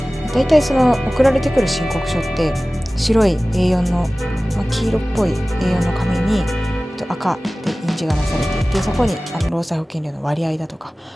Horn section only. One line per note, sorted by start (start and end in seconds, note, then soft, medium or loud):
0.27 1.22 E4 medium
0.27 1.22 F#4 medium
0.27 1.22 G4 medium
0.27 1.22 B4 medium
1.25 2.87 E4 loud
1.25 2.87 F#4 medium
1.25 2.86 G4 medium
1.25 2.86 D5 loud
4.19 4.35 C4 medium
4.19 4.35 G4 medium
4.19 4.35 A4 medium
4.19 4.35 B4 medium
4.70 4.78 C4 medium
4.70 4.78 G4 medium
4.70 4.78 A4 medium
4.70 4.78 C5 medium
5.49 6.44 C4 medium
5.49 6.44 G4 medium
5.49 6.44 A4 medium
5.49 6.44 B4 medium
6.47 6.80 C4 medium
6.47 6.80 G4 medium
6.47 6.80 A4 medium
6.47 6.80 B4 loud
8.10 9.08 E4 loud
8.10 9.08 F#4 loud
8.10 9.08 G4 medium
8.10 9.08 D5 loud
9.40 9.49 E4 medium
9.40 9.49 F#4 medium
9.40 9.49 G4 medium
9.40 9.49 D5 medium